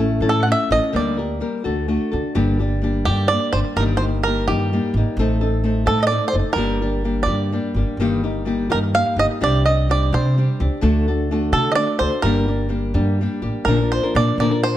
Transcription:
Already playing: A1 A3 C#4
0.00 E4 A4
0.20 A2 E3 A3 C#4 E4 A4
0.29 A4
0.43 F#5
0.47 A3 C#4 E4 A4
0.52 E5
0.70 A1 A3 C#4 E4 A4 D#5
0.93 D2 D3 G3 A#3 G4 A#4 D5
1.17 A#3 G4 A#4
1.40 G3 A#3 G4 A#4
1.64 D2 D3 A3 D4 F#4 A4
1.88 A3 D4 F#4 A4
2.12 D2 D4 F#4 A4
2.35 G1 G2 D3 G3 A#3 D4 G4
2.59 G3 A#3 D4 G4
2.82 G3 A#3 D4 G4
3.05 G2 D3 G3 A#3 D4 G4
3.28 G3 D5
3.32 A#3 D4 G4
3.53 G1 A#3 D4 G4 C5
3.57 G3
3.76 G1 G2 D#3 G3 A#3 D#4 G4 A#4
3.97 C5
4.02 G3 A#3 D#4 G4
4.23 G3 A#3 D#4 G4 A#4
4.48 G2 D#3 G3 A#3 D#4 G4
4.73 G3 A#3 D#4 G4
4.94 G#1 D#4 G4
4.98 G3 A#3
5.17 A1 A3 C4 A4
5.21 D#4
5.41 C4 D#4 A4
5.64 A3 C4 D#4 A4
5.86 A2 A3 C4 D#4 A4
6.03 D#5
6.07 A3 D5
6.11 C4 D#4 A4
6.28 C5
6.33 F#1 C4 D#4 A4
6.53 G1 G2 D3 A#4
6.57 G3 A#3 D4 G4
6.82 G3 A#3 D4 G4
7.04 G3 A#3 D4 G4
7.23 G2 D5
7.28 G2 D3 G3 A#3 D4 G4
7.52 G3 A#3 D4 G4
7.74 G1 G3 A#3 D4 G4
7.97 G1 G2 D#3 G3 A#3 D#4
8.02 G4
8.23 G3 A#3 D#4 G4
8.45 G3 A#3 D#4 G4
8.70 G2 D#3 G3 A#3 D#4 G4 A#4
8.94 G3 A#3 D#4 G4 F5
9.16 G1 G3 A#3 D#4 G4 D#5
9.41 C2 C3 G3 C4 D4 G4 D5
9.66 C4 D4 G4 D#5
9.89 G3 C4 D4 G4 D5
10.13 C3 G3 C4 D4 G4 C5
10.38 G3 C4 D4 G4
10.60 C#2 C4 D4 G4
10.81 D2 D3 A3 D4 F#4 A4
11.08 D4 F#4 A4
11.31 A3 D4 F#4 A4
11.52 D3 A3 D4 F#4 A4
11.72 D5 D#5
11.77 A3 D4 F#4 A4
11.99 D2 D4 F#4 A4 C5
12.22 G1 G2 D3 G3 A#3 D4 G4 A#4
12.48 G3 A#3 D4 G4
12.69 G3 A#3 D4 G4
12.94 G2 D3 G3 A#3 D4 G4
13.21 G3 A#3 D4 G4
13.42 A1 G3 A#3 D4 G4
13.65 A#1 A#2 D3 F3 A#3 D4 A#4
13.69 A#4
13.80 F3 A#3 D4 A#4
13.92 C5
14.03 F3 A#3 D4 A#4
14.15 A#2 F3 A#3 D4 A#4 D5
14.38 A#2 D3 F3 A#3 D4 A#4 D5
14.51 F3 A#3 D4 A#4
14.63 C5

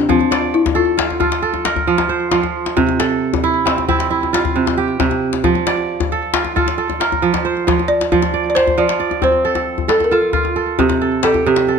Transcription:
Already playing: C3 C4 E4 F4 G4
0.09 F3 C4, djembe bass
0.21 djembe slap, djembe tone
0.31 D5, djembe slap
0.54 E4
0.66 djembe slap, djembe tone, djembe bass
0.75 F4 A4
0.97 F4, djembe slap
1.10 djembe tone
1.20 F4 A4, djembe bass
1.32 djembe slap
1.42 A4, djembe slap
1.54 djembe tone
1.65 A#4, djembe slap
1.76 djembe slap, djembe bass
1.87 F3, djembe slap
1.98 djembe slap, djembe tone
2.09 C5
2.31 F3, djembe slap
2.43 djembe tone
2.66 djembe slap
2.77 C3, djembe bass
2.89 djembe slap, djembe tone
2.99 A4, djembe slap
3.34 djembe slap, djembe tone, djembe bass
3.44 E4
3.65 C4, djembe slap
3.78 djembe tone
3.88 C4 E4, djembe bass
4.00 djembe slap
4.10 E4, djembe slap
4.23 djembe tone
4.33 F4, djembe slap
4.45 djembe slap, djembe bass
4.56 C3, djembe slap
4.67 djembe slap, djembe tone
4.77 G4
5.00 C3, djembe slap, djembe bass
5.11 djembe tone
5.33 djembe slap
5.44 F3, djembe slap, djembe bass
5.55 djembe slap, djembe tone
5.67 D5, djembe slap
5.78 djembe slap
6.00 djembe slap, djembe tone, djembe bass
6.12 A4
6.34 F4, djembe slap
6.45 djembe tone
6.56 F4 A4, djembe slap, djembe bass
6.68 djembe slap
6.78 A4
6.90 djembe tone
7.00 A#4, djembe slap
7.12 djembe slap, djembe bass
7.22 F3, djembe slap
7.34 djembe slap, djembe tone
7.45 C5, djembe slap
7.57 djembe slap
7.67 F3, djembe slap, djembe bass
7.79 djembe tone
7.88 D5
8.01 djembe slap
8.12 F3, djembe bass
8.22 djembe slap, djembe tone
8.34 D5
8.46 D5, djembe slap
8.55 C5, djembe slap
8.67 djembe tone, djembe bass
8.78 F3 D5
8.89 djembe slap
9.00 D5, djembe slap
9.11 djembe tone
9.22 C4 C5, djembe bass
9.45 A4, djembe slap
9.55 djembe slap, djembe tone
9.78 djembe bass
9.88 A4, djembe slap
10.00 djembe tone
10.04 A#4
10.11 F4 A4
10.33 F4, djembe slap, djembe bass
10.45 djembe tone
10.56 A4
10.79 C3 G4, djembe bass
10.89 djembe slap, djembe tone
11.01 A4
11.23 G4 A4, djembe slap
11.34 djembe bass
11.46 C3 G4
11.56 djembe slap
11.67 A4, djembe slap

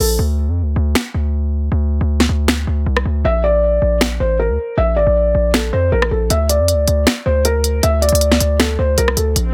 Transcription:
0.00 A#1 A4
0.19 D2
0.48 F2
0.62 D2
0.76 D2
0.95 finger snap, snare
1.14 D2
1.72 D2
2.01 D2
2.20 snare
2.29 D2
2.48 finger snap, snare
2.67 D2
2.86 C2
2.97 cross-stick
3.05 D2
3.25 A#1 E5
3.44 D5
3.82 A#1
4.01 finger snap, snare
4.20 A1 C5
4.39 A#4
4.49 D2
4.77 A#1 E5
4.96 A1 D5
5.07 A#1
5.35 A#1
5.54 A4, finger snap, snare
5.73 F2 C5
5.92 A#1 A#4
6.02 cross-stick
6.11 A#1 A4
6.30 D2 E5, closed hi-hat
6.49 D5, closed hi-hat
6.60 F2
6.68 closed hi-hat
6.74 D2
6.88 D2, closed hi-hat
7.07 finger snap, snare, closed hi-hat
7.26 D2 C5
7.45 A#4, closed hi-hat
7.64 closed hi-hat
7.83 D2 E5, closed hi-hat
8.02 D5, closed hi-hat
8.09 D2, closed hi-hat
8.15 closed hi-hat
8.21 closed hi-hat
8.32 snare
8.40 D2, closed hi-hat
8.59 A4, finger snap, snare, closed hi-hat
8.79 D2 C5
8.98 C2 A#4, closed hi-hat
9.08 cross-stick
9.17 D2 A4, closed hi-hat
9.36 A#1, closed hi-hat, swell

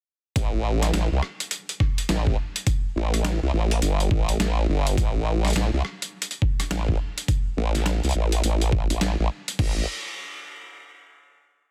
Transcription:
0.36 A1, kick, closed hi-hat
0.83 cross-stick, snare, closed hi-hat
0.94 A1, snare, closed hi-hat
1.12 C2
1.23 cross-stick
1.40 closed hi-hat
1.51 closed hi-hat
1.69 closed hi-hat
1.80 kick, cross-stick
1.98 closed hi-hat
2.09 A1, snare, closed hi-hat
2.27 kick
2.56 closed hi-hat
2.67 kick, closed hi-hat
2.96 A1
3.14 cross-stick, closed hi-hat
3.25 snare, closed hi-hat
3.43 C2
3.54 A1
3.71 closed hi-hat
3.82 G1, closed hi-hat
4.00 closed hi-hat
4.11 A1, kick
4.29 closed hi-hat
4.40 A1, snare, closed hi-hat
4.69 G1
4.87 closed hi-hat
4.97 A1, kick, closed hi-hat
5.45 cross-stick, snare, closed hi-hat
5.48 closed hi-hat
5.50 closed hi-hat
5.53 A1, snare, closed hi-hat
5.56 closed hi-hat
5.73 C2
5.85 cross-stick
6.02 closed hi-hat
6.22 closed hi-hat
6.31 closed hi-hat
6.42 kick
6.60 cross-stick, closed hi-hat
6.71 A1, snare, closed hi-hat
6.89 kick
7.18 closed hi-hat
7.28 kick, closed hi-hat
7.57 A1
7.75 snare, closed hi-hat
7.86 snare, closed hi-hat
8.04 C2, closed hi-hat
8.05 closed hi-hat
8.09 closed hi-hat
8.11 closed hi-hat
8.13 A1, closed hi-hat
8.32 closed hi-hat
8.44 A1, closed hi-hat
8.61 closed hi-hat
8.72 kick
8.90 A1, closed hi-hat
9.01 A1, snare, closed hi-hat
9.20 A1
9.48 closed hi-hat
9.59 A1, kick, crash

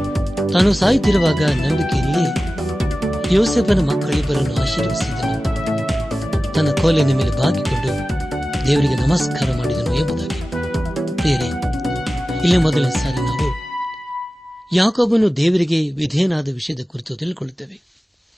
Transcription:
Already playing: D3 G3 B3 G4 D5
0.04 closed hi-hat
0.15 G1, kick, closed hi-hat
0.27 closed hi-hat
0.37 G2 D4 G4 B4 D5, closed hi-hat
0.49 closed hi-hat
0.59 G1, kick, snare, closed hi-hat
0.70 closed hi-hat
0.81 G1 D4 G4 B4 D5, open hi-hat
0.92 closed hi-hat
1.03 E2 E3 F#3 F#4 B5, kick, closed hi-hat
1.14 E4, closed hi-hat
1.25 E2 G3 F#4 G4 B4 E5, closed hi-hat
1.37 F#3, closed hi-hat
1.48 E2 F#4 A5, kick, snare, closed hi-hat
1.59 E4, closed hi-hat
1.70 E2 G3 F#4 G4 B4 E5 G5, closed hi-hat
1.81 F#3, closed hi-hat
1.92 E2 F#4, kick, closed hi-hat
2.03 E4, closed hi-hat
2.14 E3 G3 F#4 G4 B4 E5 F#5, closed hi-hat
2.25 F#3, closed hi-hat
2.36 E2 F#4, kick, snare, closed hi-hat
2.47 E4, closed hi-hat
2.58 E2 G3 F#4 G4 B4 D5, open hi-hat
2.69 F#3, closed hi-hat
2.80 D2 D3 F#3 A3 F#4, kick, closed hi-hat
2.91 D4, closed hi-hat
3.02 D2 A3 D4 F#4 A4 D5, closed hi-hat
3.13 F#3, closed hi-hat
3.24 D2 F#4, kick, snare, closed hi-hat
3.35 D4, closed hi-hat
3.46 D2 A3 D4 F#4 A4 D5, closed hi-hat
3.57 F#3, closed hi-hat
3.68 D2 F#4, kick, closed hi-hat
3.79 D4, closed hi-hat
3.90 D3 A3 D4 F#4 A4 D5, closed hi-hat
4.01 F#3, closed hi-hat
4.12 D2 F#4, kick, snare, closed hi-hat
4.23 D4, closed hi-hat
4.34 D2 A3 D4 F#4 A4 D5, open hi-hat
4.45 F#3, closed hi-hat
4.56 A1 C#3 E3 A3 E4 E5, kick, closed hi-hat
4.67 C#4, closed hi-hat
4.78 A1 A3 C#4 E4 A4 C#5, closed hi-hat
4.90 E3, closed hi-hat
5.00 A1 E4 F#5, kick, snare, closed hi-hat
5.11 C#4, closed hi-hat
5.22 A1 A3 C#4 E4 A4 C#5 G5, closed hi-hat
5.34 E3, closed hi-hat
5.45 A1 E4 E5, kick, closed hi-hat
5.56 C#4, closed hi-hat
5.66 A2 A3 C#4 E4 A4 C#5, closed hi-hat
5.78 E3, closed hi-hat
5.89 A1 E4, kick, snare, closed hi-hat
6.00 C#4, closed hi-hat
6.11 A1 A3 C#4 E4 A4 C#5 D5, open hi-hat
6.22 E3, closed hi-hat
6.33 G1 D3 G3 B3 G4, kick, closed hi-hat
6.44 D4, closed hi-hat
6.55 G1 B3 D4 G4 B4 D5, closed hi-hat
6.66 G3, closed hi-hat
6.77 G1 G4, kick, snare, closed hi-hat
6.88 D4, closed hi-hat
6.99 G1 B3 D4 G4 B4 E5, closed hi-hat
7.10 G3, closed hi-hat
7.21 G1 G4, kick, closed hi-hat
7.32 D4, closed hi-hat
7.43 G2 B3 D4 G4 B4 D5, closed hi-hat
7.54 G3, closed hi-hat
7.65 G1 G4 A5, kick, snare, closed hi-hat
7.76 D4, closed hi-hat
7.87 G1 B3 D4 G4 B4 D5 G5, open hi-hat
7.98 G3, closed hi-hat
8.09 D2 D3 F#3 A3 F#4 F#5, kick, closed hi-hat
8.20 D4, closed hi-hat
8.31 D2 A3 D4 F#4 A4 D5 F#5, closed hi-hat
8.43 closed hi-hat
8.53 D2 F#4, kick, snare, closed hi-hat
8.64 D4, closed hi-hat
8.76 D2 A3 D4 F#4 A4 D5 A5, closed hi-hat
8.87 F#3, closed hi-hat
8.98 D2 F#4, kick, closed hi-hat
9.09 D4, closed hi-hat
9.20 D3 A3 D4 F#4 A4 D5 F#5, closed hi-hat
9.31 F#3, closed hi-hat
9.42 D2 F#4 E5, kick, snare, closed hi-hat
9.53 D4, closed hi-hat
9.64 D2 A3 D4 F#4 A4 D5, closed hi-hat
9.75 F#3, closed hi-hat
9.86 E2 E3 G3 B3 G4 B4, kick, closed hi-hat
9.97 E4, closed hi-hat
10.08 E2 B3 E4 G4 B4, closed hi-hat
10.19 closed hi-hat
10.30 E2 G4, kick, snare, closed hi-hat
10.41 E4, closed hi-hat
10.52 E2 B3 E4 G4 B4, closed hi-hat
10.63 G3, closed hi-hat
10.74 E2 G4, kick, closed hi-hat
10.85 E4, closed hi-hat
10.96 E3 B3 E4 G4 C#5, closed hi-hat
11.07 G3, closed hi-hat
11.18 E2 G4 G5, kick, snare, closed hi-hat
11.29 E4, closed hi-hat
11.40 E2 B3 E4 G4 B4 F#5, closed hi-hat
11.51 G3, closed hi-hat
11.62 B1 D3 C#4 D4 F#4, kick, closed hi-hat
11.73 C#4, closed hi-hat
11.84 B1 B3 C#4 D4 F#4 B4 F#5, closed hi-hat
11.96 closed hi-hat
12.06 B1 D4, kick, snare, closed hi-hat
12.17 C#4, closed hi-hat
12.29 B1 B3 C#4 D4 F#4 B4 F#5, closed hi-hat
12.40 D3, closed hi-hat
12.51 B1 D4, kick, closed hi-hat
12.62 C#4, closed hi-hat
12.72 B2 B3 C#4 D4 F#4 B4, closed hi-hat
12.84 D3, closed hi-hat
12.95 B1 D4 A5, kick, snare, closed hi-hat
13.06 C#4, closed hi-hat
13.17 B1 B3 C#4 D4 F#4 B4 B5, closed hi-hat
13.28 D3, closed hi-hat
13.39 kick, snare

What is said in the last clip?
ತಾನು ಸಾಯುತ್ತಿರುವಾಗ ನಂಬಿಕೆಯಲ್ಲಿ ಯೋಸೆಫನ ಮಕ್ಕಳಿಬ್ಬರನ್ನು ಆಶೀರ್ವಿಸಿದನು ತನ್ನ ಕೋಲಿನ ಮೇಲೆ ಬಾಗಿಕೊಂಡು ದೇವರಿಗೆ ನಮಸ್ಕಾರ ಮಾಡಿದನು ಎಂಬುದಾಗಿ. ಪ್ರಿಯರೇ ಇಲ್ಲೇ ಮೊದಲನೇ ಸಾರಿ ನಾವು ಯಾಕೊಬ್ಬನು ದೇವರಿಗೆ ವಿಧೇಯನಾದ ವಿಷಯದ ಕುರಿತು ತಿಳಿದುಕೊಳ್ಳುತ್ತೇವೆ.